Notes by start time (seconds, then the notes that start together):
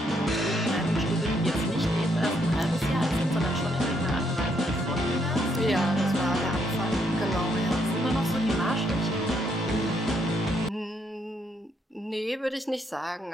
Already playing: D3 A4 D5 F5
0.07 G2 A3 D4, snare, tambourine
0.17 tambourine
0.24 A1 A2 E3 A3 A4 C5 E5, kick, crash
0.37 tambourine
0.47 A1 A2 E3, tambourine
0.66 G2 G3 D4, snare, open hi-hat, tambourine
0.76 A1 A2 E3
0.85 A1 A2 E3, tambourine
0.95 A1 A2 E3, kick
1.05 A1 A2 E3, open hi-hat, tambourine
1.16 muted distorted electric guitar stroke, muted picked electric bass stroke, tambourine
1.25 D2 D3 A3, kick
1.36 A1 A2 E3
1.45 muted distorted electric guitar stroke, muted picked electric bass stroke, snare, open hi-hat, tambourine
1.54 A1 A2 E3, kick
1.64 muted picked electric bass stroke, muted distorted electric guitar stroke, tambourine
1.74 A1 A2 E3
1.83 A1 A2 E3 A3, kick, open hi-hat, tambourine
1.95 tambourine
2.02 A1 A2 E3, tambourine
2.22 G2 G3 D4, snare, open hi-hat, tambourine
2.31 A1 A2 E3, tambourine
2.42 A1 A2 E3, tambourine
2.52 A1 A2 E3, kick, tambourine
2.62 A1 A2 E3, open hi-hat, tambourine
2.72 muted distorted electric guitar stroke, muted picked electric bass stroke, tambourine
2.82 D2 D3 A3, kick
2.92 A1 A2 E3
3.01 muted picked electric bass stroke, muted distorted electric guitar stroke, snare, open hi-hat, tambourine
3.11 A1 A2 E3, kick
3.21 muted picked electric bass stroke, muted distorted electric guitar stroke, tambourine
3.30 A1 A2 E3
3.36 F4 C5 F5
3.40 F1 F2 C3 F3, kick, open hi-hat, tambourine
3.52 tambourine
3.58 F1 F2 C3, tambourine
3.78 D2 D3 A3, snare, open hi-hat, tambourine
3.89 F1 F2 C3
3.97 F1 F2, tambourine
4.02 C3
4.08 F1 F2 C3, kick
4.18 F1 F2 C3, open hi-hat, tambourine
4.28 muted picked electric bass stroke, muted distorted electric guitar stroke, tambourine
4.38 A1 A2 E3, kick, tambourine
4.47 F1 F2 C3
4.57 muted picked electric bass stroke, muted distorted electric guitar stroke, snare, open hi-hat, tambourine
4.68 F1 F2 C3, kick
4.77 muted picked electric bass stroke, muted distorted electric guitar stroke, tambourine
4.87 F1 F2 C3, tambourine
4.96 F1 F2 C3 F3, kick, open hi-hat, tambourine
5.09 tambourine
5.16 F1 F2 C3
5.28 tambourine
5.35 D2 D3 A3, snare, open hi-hat, tambourine
5.45 F1 F2 C3, tambourine
5.55 F1 F2 C3, tambourine
5.66 F1 F2 C3
5.74 G1 G2 D3 G3 G4 D5 G5, snare, tambourine
5.84 tambourine
5.94 A5, snare
6.04 tambourine
6.13 C2 C3 G3 C4 F4 C5 F5 G5, snare, tambourine
6.25 tambourine
6.33 F1 F2 C3 F3 F5, snare, tambourine
6.53 A1 A2 E3 A3 A4 C5, kick, open hi-hat, tambourine
6.57 E5
6.72 A1 E3 A3
6.92 A1 A2 E3 A3, kick, snare, open hi-hat, tambourine
7.12 A1 E3 A3, tambourine
7.32 A1 A2 E3 A3, kick, open hi-hat
7.50 G1 A2 E3 A3, tambourine
7.70 A1 A2 E3, kick, snare, open hi-hat, tambourine
7.75 A3
7.90 A2 A3, tambourine
7.95 E3
8.10 A1 A2 E3 A3, kick, open hi-hat, tambourine
8.30 A1 E3 A3
8.49 A1 A2 E3 A3, kick, snare, open hi-hat, tambourine
8.69 A1 E3 A3, tambourine
8.89 A1 A2 E3 A3, kick, open hi-hat
9.09 G1 A2 E3 A3
9.27 A1 A2 E3, kick, snare, open hi-hat, tambourine
9.31 A3
9.47 A2 E3 A3, tambourine
9.67 A1 A2 E3 A3 A4 C5 E5, kick, open hi-hat, tambourine
9.87 A1 E3 A3
10.06 A1 A2 E3 A3, kick, snare, open hi-hat, tambourine
10.27 A1 E3 A3, tambourine
10.46 A1 A2 E3 A3, kick, open hi-hat
10.65 A3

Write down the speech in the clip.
und eben Kleidungsstücke, die jetzt nicht eben erst ein halbes Jahr alt sind, sondern schon in irgendeiner Art und Weise besonders. Ja, das war der Anfang, mhm. genau, ja. Ist immer noch so die Marschrichtung? Hm. Hm, nee, würde ich nicht sagen.